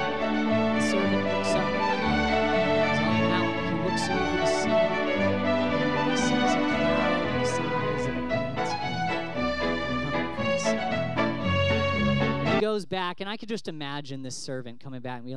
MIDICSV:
0, 0, Header, 1, 6, 480
1, 0, Start_track
1, 0, Key_signature, 2, "major"
1, 0, Tempo, 520833
1, 919, Time_signature, 2, 2, 24, 8
1, 5715, Key_signature, 3, "major"
1, 11614, End_track
2, 0, Start_track
2, 0, Title_t, "Violin section"
2, 0, Program_c, 0, 48
2, 195, Note_on_c, 0, 76, 38
2, 244, Note_off_c, 0, 76, 0
2, 319, Note_on_c, 0, 78, 43
2, 367, Note_off_c, 0, 78, 0
2, 442, Note_on_c, 0, 76, 39
2, 676, Note_off_c, 0, 76, 0
2, 682, Note_on_c, 0, 74, 42
2, 798, Note_off_c, 0, 74, 0
2, 814, Note_on_c, 0, 73, 41
2, 926, Note_off_c, 0, 73, 0
2, 927, Note_on_c, 0, 74, 48
2, 1160, Note_off_c, 0, 74, 0
2, 1160, Note_on_c, 0, 76, 47
2, 1271, Note_off_c, 0, 76, 0
2, 1282, Note_on_c, 0, 76, 47
2, 1393, Note_off_c, 0, 76, 0
2, 1403, Note_on_c, 0, 74, 45
2, 1633, Note_off_c, 0, 74, 0
2, 1640, Note_on_c, 0, 81, 61
2, 1749, Note_off_c, 0, 81, 0
2, 1764, Note_on_c, 0, 79, 50
2, 1873, Note_off_c, 0, 79, 0
2, 1877, Note_on_c, 0, 78, 68
2, 2109, Note_off_c, 0, 78, 0
2, 2118, Note_on_c, 0, 76, 58
2, 2230, Note_off_c, 0, 76, 0
2, 2239, Note_on_c, 0, 78, 57
2, 2351, Note_off_c, 0, 78, 0
2, 2358, Note_on_c, 0, 76, 59
2, 2591, Note_off_c, 0, 76, 0
2, 2603, Note_on_c, 0, 74, 56
2, 2837, Note_off_c, 0, 74, 0
2, 2843, Note_on_c, 0, 73, 46
2, 3318, Note_off_c, 0, 73, 0
2, 3569, Note_on_c, 0, 81, 42
2, 3680, Note_off_c, 0, 81, 0
2, 3698, Note_on_c, 0, 79, 45
2, 3812, Note_off_c, 0, 79, 0
2, 3823, Note_on_c, 0, 78, 56
2, 4053, Note_on_c, 0, 76, 49
2, 4055, Note_off_c, 0, 78, 0
2, 4170, Note_off_c, 0, 76, 0
2, 4183, Note_on_c, 0, 78, 47
2, 4228, Note_off_c, 0, 78, 0
2, 4309, Note_on_c, 0, 76, 47
2, 4534, Note_off_c, 0, 76, 0
2, 4535, Note_on_c, 0, 74, 48
2, 4581, Note_off_c, 0, 74, 0
2, 4653, Note_on_c, 0, 73, 46
2, 4767, Note_off_c, 0, 73, 0
2, 4770, Note_on_c, 0, 74, 53
2, 4844, Note_off_c, 0, 74, 0
2, 5013, Note_on_c, 0, 76, 51
2, 5126, Note_off_c, 0, 76, 0
2, 5138, Note_on_c, 0, 76, 49
2, 5183, Note_off_c, 0, 76, 0
2, 5253, Note_on_c, 0, 74, 47
2, 5479, Note_off_c, 0, 74, 0
2, 5492, Note_on_c, 0, 81, 62
2, 5537, Note_off_c, 0, 81, 0
2, 5613, Note_on_c, 0, 79, 53
2, 5721, Note_off_c, 0, 79, 0
2, 5723, Note_on_c, 0, 78, 68
2, 5956, Note_off_c, 0, 78, 0
2, 5963, Note_on_c, 0, 76, 59
2, 6077, Note_off_c, 0, 76, 0
2, 6097, Note_on_c, 0, 78, 56
2, 6202, Note_off_c, 0, 78, 0
2, 6211, Note_on_c, 0, 76, 57
2, 6442, Note_off_c, 0, 76, 0
2, 6461, Note_on_c, 0, 74, 58
2, 6689, Note_off_c, 0, 74, 0
2, 6694, Note_on_c, 0, 71, 52
2, 7406, Note_off_c, 0, 71, 0
2, 7662, Note_on_c, 0, 76, 49
2, 7736, Note_off_c, 0, 76, 0
2, 7907, Note_on_c, 0, 78, 45
2, 7954, Note_off_c, 0, 78, 0
2, 8020, Note_on_c, 0, 80, 49
2, 8068, Note_off_c, 0, 80, 0
2, 8132, Note_on_c, 0, 78, 49
2, 8371, Note_off_c, 0, 78, 0
2, 8375, Note_on_c, 0, 76, 50
2, 8449, Note_off_c, 0, 76, 0
2, 8615, Note_on_c, 0, 74, 48
2, 9324, Note_off_c, 0, 74, 0
2, 9579, Note_on_c, 0, 73, 58
2, 9800, Note_off_c, 0, 73, 0
2, 9817, Note_on_c, 0, 76, 50
2, 9864, Note_off_c, 0, 76, 0
2, 9943, Note_on_c, 0, 78, 55
2, 9990, Note_off_c, 0, 78, 0
2, 10058, Note_on_c, 0, 76, 51
2, 10132, Note_off_c, 0, 76, 0
2, 10295, Note_on_c, 0, 74, 57
2, 10369, Note_off_c, 0, 74, 0
2, 10531, Note_on_c, 0, 73, 60
2, 11233, Note_off_c, 0, 73, 0
2, 11479, Note_on_c, 0, 76, 69
2, 11552, Note_off_c, 0, 76, 0
2, 11614, End_track
3, 0, Start_track
3, 0, Title_t, "Violin section"
3, 0, Program_c, 1, 48
3, 0, Note_on_c, 1, 69, 31
3, 77, Note_on_c, 1, 62, 32
3, 198, Note_off_c, 1, 62, 0
3, 198, Note_on_c, 1, 66, 28
3, 312, Note_on_c, 1, 62, 29
3, 319, Note_off_c, 1, 66, 0
3, 436, Note_off_c, 1, 62, 0
3, 438, Note_on_c, 1, 57, 31
3, 555, Note_on_c, 1, 62, 31
3, 559, Note_off_c, 1, 57, 0
3, 673, Note_on_c, 1, 66, 31
3, 677, Note_off_c, 1, 62, 0
3, 788, Note_on_c, 1, 62, 29
3, 796, Note_off_c, 1, 66, 0
3, 879, Note_off_c, 1, 69, 0
3, 913, Note_off_c, 1, 62, 0
3, 917, Note_on_c, 1, 55, 35
3, 920, Note_on_c, 1, 71, 34
3, 1028, Note_off_c, 1, 55, 0
3, 1032, Note_on_c, 1, 59, 32
3, 1153, Note_off_c, 1, 59, 0
3, 1153, Note_on_c, 1, 62, 31
3, 1266, Note_on_c, 1, 67, 33
3, 1272, Note_off_c, 1, 62, 0
3, 1378, Note_on_c, 1, 62, 37
3, 1387, Note_off_c, 1, 67, 0
3, 1491, Note_on_c, 1, 59, 39
3, 1503, Note_off_c, 1, 62, 0
3, 1612, Note_on_c, 1, 55, 39
3, 1618, Note_off_c, 1, 59, 0
3, 1731, Note_on_c, 1, 59, 38
3, 1737, Note_off_c, 1, 55, 0
3, 1846, Note_off_c, 1, 71, 0
3, 1851, Note_on_c, 1, 57, 43
3, 1853, Note_on_c, 1, 69, 44
3, 1856, Note_off_c, 1, 59, 0
3, 1967, Note_off_c, 1, 57, 0
3, 1968, Note_on_c, 1, 62, 42
3, 2093, Note_on_c, 1, 66, 42
3, 2095, Note_off_c, 1, 62, 0
3, 2209, Note_on_c, 1, 62, 42
3, 2217, Note_off_c, 1, 66, 0
3, 2325, Note_on_c, 1, 57, 43
3, 2335, Note_off_c, 1, 62, 0
3, 2445, Note_off_c, 1, 57, 0
3, 2449, Note_on_c, 1, 62, 42
3, 2566, Note_on_c, 1, 66, 40
3, 2577, Note_off_c, 1, 62, 0
3, 2690, Note_on_c, 1, 62, 36
3, 2696, Note_off_c, 1, 66, 0
3, 2818, Note_on_c, 1, 57, 36
3, 2820, Note_off_c, 1, 62, 0
3, 2937, Note_off_c, 1, 57, 0
3, 2946, Note_on_c, 1, 61, 33
3, 3068, Note_on_c, 1, 64, 31
3, 3072, Note_off_c, 1, 61, 0
3, 3194, Note_off_c, 1, 64, 0
3, 3200, Note_on_c, 1, 61, 28
3, 3308, Note_on_c, 1, 57, 30
3, 3321, Note_off_c, 1, 61, 0
3, 3434, Note_on_c, 1, 61, 31
3, 3436, Note_off_c, 1, 57, 0
3, 3557, Note_on_c, 1, 64, 29
3, 3560, Note_off_c, 1, 61, 0
3, 3615, Note_off_c, 1, 69, 0
3, 3677, Note_on_c, 1, 61, 27
3, 3682, Note_off_c, 1, 64, 0
3, 3794, Note_on_c, 1, 69, 36
3, 3795, Note_on_c, 1, 57, 36
3, 3802, Note_off_c, 1, 61, 0
3, 3912, Note_off_c, 1, 57, 0
3, 3922, Note_on_c, 1, 62, 34
3, 4038, Note_on_c, 1, 66, 33
3, 4044, Note_off_c, 1, 62, 0
3, 4155, Note_on_c, 1, 62, 31
3, 4162, Note_off_c, 1, 66, 0
3, 4277, Note_on_c, 1, 57, 34
3, 4281, Note_off_c, 1, 62, 0
3, 4400, Note_on_c, 1, 62, 35
3, 4402, Note_off_c, 1, 57, 0
3, 4518, Note_on_c, 1, 66, 36
3, 4524, Note_off_c, 1, 62, 0
3, 4639, Note_on_c, 1, 62, 35
3, 4642, Note_off_c, 1, 66, 0
3, 4724, Note_off_c, 1, 69, 0
3, 4759, Note_on_c, 1, 71, 41
3, 4761, Note_on_c, 1, 55, 38
3, 4763, Note_off_c, 1, 62, 0
3, 4874, Note_off_c, 1, 55, 0
3, 4875, Note_on_c, 1, 59, 38
3, 4997, Note_on_c, 1, 62, 34
3, 4999, Note_off_c, 1, 59, 0
3, 5114, Note_on_c, 1, 67, 38
3, 5120, Note_off_c, 1, 62, 0
3, 5235, Note_on_c, 1, 62, 40
3, 5238, Note_off_c, 1, 67, 0
3, 5353, Note_on_c, 1, 59, 40
3, 5357, Note_off_c, 1, 62, 0
3, 5472, Note_on_c, 1, 55, 41
3, 5475, Note_off_c, 1, 59, 0
3, 5589, Note_on_c, 1, 59, 35
3, 5594, Note_off_c, 1, 55, 0
3, 5696, Note_off_c, 1, 59, 0
3, 5707, Note_on_c, 1, 59, 45
3, 5821, Note_off_c, 1, 59, 0
3, 5826, Note_on_c, 1, 62, 42
3, 5941, Note_on_c, 1, 66, 41
3, 5949, Note_off_c, 1, 62, 0
3, 6066, Note_off_c, 1, 66, 0
3, 6071, Note_on_c, 1, 62, 38
3, 6191, Note_off_c, 1, 62, 0
3, 6191, Note_on_c, 1, 59, 42
3, 6311, Note_off_c, 1, 59, 0
3, 6316, Note_on_c, 1, 62, 42
3, 6432, Note_on_c, 1, 66, 40
3, 6434, Note_off_c, 1, 62, 0
3, 6547, Note_on_c, 1, 62, 35
3, 6553, Note_off_c, 1, 66, 0
3, 6656, Note_off_c, 1, 71, 0
3, 6667, Note_on_c, 1, 71, 36
3, 6669, Note_on_c, 1, 56, 35
3, 6671, Note_off_c, 1, 62, 0
3, 6785, Note_off_c, 1, 56, 0
3, 6790, Note_on_c, 1, 59, 35
3, 6914, Note_on_c, 1, 64, 31
3, 6916, Note_off_c, 1, 59, 0
3, 7036, Note_on_c, 1, 59, 33
3, 7039, Note_off_c, 1, 64, 0
3, 7161, Note_off_c, 1, 59, 0
3, 7165, Note_on_c, 1, 56, 33
3, 7287, Note_off_c, 1, 56, 0
3, 7295, Note_on_c, 1, 59, 31
3, 7414, Note_off_c, 1, 59, 0
3, 7414, Note_on_c, 1, 64, 31
3, 7448, Note_off_c, 1, 71, 0
3, 7535, Note_off_c, 1, 64, 0
3, 7538, Note_on_c, 1, 59, 29
3, 7658, Note_off_c, 1, 59, 0
3, 7901, Note_on_c, 1, 69, 30
3, 7904, Note_on_c, 1, 64, 30
3, 7974, Note_off_c, 1, 69, 0
3, 7977, Note_off_c, 1, 64, 0
3, 8377, Note_on_c, 1, 64, 33
3, 8384, Note_on_c, 1, 69, 34
3, 8451, Note_off_c, 1, 64, 0
3, 8458, Note_off_c, 1, 69, 0
3, 8852, Note_on_c, 1, 68, 32
3, 8853, Note_on_c, 1, 64, 31
3, 8926, Note_off_c, 1, 68, 0
3, 8927, Note_off_c, 1, 64, 0
3, 9335, Note_on_c, 1, 68, 36
3, 9339, Note_on_c, 1, 64, 37
3, 9408, Note_off_c, 1, 68, 0
3, 9413, Note_off_c, 1, 64, 0
3, 9816, Note_on_c, 1, 69, 34
3, 9817, Note_on_c, 1, 64, 34
3, 9890, Note_off_c, 1, 69, 0
3, 9891, Note_off_c, 1, 64, 0
3, 10304, Note_on_c, 1, 64, 43
3, 10305, Note_on_c, 1, 69, 40
3, 10378, Note_off_c, 1, 64, 0
3, 10379, Note_off_c, 1, 69, 0
3, 10782, Note_on_c, 1, 66, 41
3, 10786, Note_on_c, 1, 69, 39
3, 10855, Note_off_c, 1, 66, 0
3, 10860, Note_off_c, 1, 69, 0
3, 11253, Note_on_c, 1, 69, 45
3, 11255, Note_on_c, 1, 66, 47
3, 11327, Note_off_c, 1, 69, 0
3, 11329, Note_off_c, 1, 66, 0
3, 11491, Note_on_c, 1, 67, 51
3, 11492, Note_on_c, 1, 69, 45
3, 11614, Note_off_c, 1, 67, 0
3, 11614, Note_off_c, 1, 69, 0
3, 11614, End_track
4, 0, Start_track
4, 0, Title_t, "Viola section"
4, 0, Program_c, 2, 48
4, 0, Note_on_c, 2, 57, 31
4, 0, Note_on_c, 2, 62, 34
4, 881, Note_off_c, 2, 57, 0
4, 923, Note_on_c, 2, 55, 36
4, 1827, Note_off_c, 2, 62, 0
4, 1860, Note_on_c, 2, 62, 44
4, 1862, Note_on_c, 2, 57, 48
4, 1866, Note_off_c, 2, 55, 0
4, 2806, Note_off_c, 2, 62, 0
4, 2827, Note_on_c, 2, 64, 36
4, 3585, Note_off_c, 2, 57, 0
4, 3621, Note_off_c, 2, 64, 0
4, 3803, Note_on_c, 2, 54, 38
4, 3806, Note_on_c, 2, 62, 40
4, 4728, Note_off_c, 2, 54, 0
4, 4772, Note_on_c, 2, 59, 41
4, 5678, Note_off_c, 2, 62, 0
4, 5711, Note_on_c, 2, 62, 47
4, 6653, Note_off_c, 2, 62, 0
4, 6661, Note_off_c, 2, 59, 0
4, 6672, Note_on_c, 2, 59, 37
4, 6673, Note_on_c, 2, 56, 37
4, 7467, Note_off_c, 2, 56, 0
4, 7467, Note_off_c, 2, 59, 0
4, 7897, Note_on_c, 2, 52, 32
4, 7898, Note_on_c, 2, 61, 33
4, 7971, Note_off_c, 2, 52, 0
4, 7972, Note_off_c, 2, 61, 0
4, 8383, Note_on_c, 2, 52, 32
4, 8383, Note_on_c, 2, 61, 31
4, 8457, Note_off_c, 2, 52, 0
4, 8457, Note_off_c, 2, 61, 0
4, 8866, Note_on_c, 2, 52, 34
4, 8867, Note_on_c, 2, 59, 35
4, 8940, Note_off_c, 2, 52, 0
4, 8941, Note_off_c, 2, 59, 0
4, 9345, Note_on_c, 2, 59, 34
4, 9347, Note_on_c, 2, 52, 34
4, 9419, Note_off_c, 2, 59, 0
4, 9421, Note_off_c, 2, 52, 0
4, 9815, Note_on_c, 2, 61, 35
4, 9818, Note_on_c, 2, 57, 37
4, 9889, Note_off_c, 2, 61, 0
4, 9892, Note_off_c, 2, 57, 0
4, 10290, Note_on_c, 2, 61, 41
4, 10291, Note_on_c, 2, 57, 39
4, 10364, Note_off_c, 2, 61, 0
4, 10365, Note_off_c, 2, 57, 0
4, 10773, Note_on_c, 2, 61, 43
4, 10775, Note_on_c, 2, 57, 42
4, 10847, Note_off_c, 2, 61, 0
4, 10849, Note_off_c, 2, 57, 0
4, 11247, Note_on_c, 2, 57, 43
4, 11248, Note_on_c, 2, 61, 43
4, 11320, Note_off_c, 2, 57, 0
4, 11322, Note_off_c, 2, 61, 0
4, 11482, Note_on_c, 2, 61, 50
4, 11485, Note_on_c, 2, 57, 53
4, 11614, Note_off_c, 2, 57, 0
4, 11614, Note_off_c, 2, 61, 0
4, 11614, End_track
5, 0, Start_track
5, 0, Title_t, "Cello section"
5, 0, Program_c, 3, 48
5, 0, Note_on_c, 3, 38, 40
5, 339, Note_off_c, 3, 38, 0
5, 443, Note_on_c, 3, 45, 35
5, 820, Note_off_c, 3, 45, 0
5, 923, Note_on_c, 3, 43, 44
5, 1295, Note_off_c, 3, 43, 0
5, 1390, Note_on_c, 3, 38, 46
5, 1764, Note_off_c, 3, 38, 0
5, 1862, Note_on_c, 3, 38, 61
5, 2241, Note_off_c, 3, 38, 0
5, 2337, Note_on_c, 3, 42, 52
5, 2722, Note_off_c, 3, 42, 0
5, 2822, Note_on_c, 3, 45, 45
5, 3214, Note_off_c, 3, 45, 0
5, 3320, Note_on_c, 3, 42, 36
5, 3547, Note_off_c, 3, 42, 0
5, 3563, Note_on_c, 3, 40, 30
5, 3685, Note_off_c, 3, 40, 0
5, 3686, Note_on_c, 3, 42, 28
5, 3734, Note_off_c, 3, 42, 0
5, 3805, Note_on_c, 3, 50, 47
5, 4186, Note_off_c, 3, 50, 0
5, 4278, Note_on_c, 3, 45, 39
5, 4661, Note_off_c, 3, 45, 0
5, 4768, Note_on_c, 3, 43, 47
5, 5144, Note_off_c, 3, 43, 0
5, 5246, Note_on_c, 3, 38, 49
5, 5618, Note_off_c, 3, 38, 0
5, 5710, Note_on_c, 3, 38, 58
5, 6088, Note_off_c, 3, 38, 0
5, 6190, Note_on_c, 3, 38, 50
5, 6572, Note_off_c, 3, 38, 0
5, 6674, Note_on_c, 3, 40, 45
5, 7061, Note_off_c, 3, 40, 0
5, 7161, Note_on_c, 3, 47, 40
5, 7552, Note_off_c, 3, 47, 0
5, 7658, Note_on_c, 3, 45, 43
5, 8039, Note_off_c, 3, 45, 0
5, 8144, Note_on_c, 3, 40, 40
5, 8522, Note_off_c, 3, 40, 0
5, 8628, Note_on_c, 3, 47, 45
5, 9005, Note_off_c, 3, 47, 0
5, 9103, Note_on_c, 3, 47, 41
5, 9479, Note_off_c, 3, 47, 0
5, 9577, Note_on_c, 3, 45, 52
5, 9955, Note_off_c, 3, 45, 0
5, 10060, Note_on_c, 3, 40, 44
5, 10438, Note_off_c, 3, 40, 0
5, 10540, Note_on_c, 3, 42, 58
5, 10915, Note_off_c, 3, 42, 0
5, 11010, Note_on_c, 3, 37, 53
5, 11385, Note_off_c, 3, 37, 0
5, 11482, Note_on_c, 3, 40, 54
5, 11556, Note_off_c, 3, 40, 0
5, 11614, End_track
6, 0, Start_track
6, 0, Title_t, "Double bass section"
6, 0, Program_c, 4, 48
6, 0, Note_on_c, 4, 38, 38
6, 339, Note_off_c, 4, 38, 0
6, 437, Note_on_c, 4, 33, 41
6, 817, Note_off_c, 4, 33, 0
6, 918, Note_on_c, 4, 31, 42
6, 1292, Note_off_c, 4, 31, 0
6, 1390, Note_on_c, 4, 38, 48
6, 1764, Note_off_c, 4, 38, 0
6, 1858, Note_on_c, 4, 38, 56
6, 2239, Note_off_c, 4, 38, 0
6, 2339, Note_on_c, 4, 30, 56
6, 2723, Note_off_c, 4, 30, 0
6, 2825, Note_on_c, 4, 33, 45
6, 3215, Note_off_c, 4, 33, 0
6, 3310, Note_on_c, 4, 28, 38
6, 3700, Note_off_c, 4, 28, 0
6, 3802, Note_on_c, 4, 38, 43
6, 4184, Note_off_c, 4, 38, 0
6, 4281, Note_on_c, 4, 33, 44
6, 4663, Note_off_c, 4, 33, 0
6, 4761, Note_on_c, 4, 31, 46
6, 5140, Note_off_c, 4, 31, 0
6, 5236, Note_on_c, 4, 38, 51
6, 5613, Note_off_c, 4, 38, 0
6, 5707, Note_on_c, 4, 38, 55
6, 6087, Note_off_c, 4, 38, 0
6, 6185, Note_on_c, 4, 38, 53
6, 6569, Note_off_c, 4, 38, 0
6, 6674, Note_on_c, 4, 28, 45
6, 7061, Note_off_c, 4, 28, 0
6, 7161, Note_on_c, 4, 35, 43
6, 7552, Note_off_c, 4, 35, 0
6, 7656, Note_on_c, 4, 33, 45
6, 8038, Note_off_c, 4, 33, 0
6, 8143, Note_on_c, 4, 28, 46
6, 8521, Note_off_c, 4, 28, 0
6, 8621, Note_on_c, 4, 35, 46
6, 9001, Note_off_c, 4, 35, 0
6, 9104, Note_on_c, 4, 35, 48
6, 9480, Note_off_c, 4, 35, 0
6, 9575, Note_on_c, 4, 33, 51
6, 9954, Note_off_c, 4, 33, 0
6, 10058, Note_on_c, 4, 28, 49
6, 10437, Note_off_c, 4, 28, 0
6, 10533, Note_on_c, 4, 30, 54
6, 10911, Note_off_c, 4, 30, 0
6, 11013, Note_on_c, 4, 37, 60
6, 11386, Note_off_c, 4, 37, 0
6, 11485, Note_on_c, 4, 28, 58
6, 11559, Note_off_c, 4, 28, 0
6, 11614, End_track
0, 0, End_of_file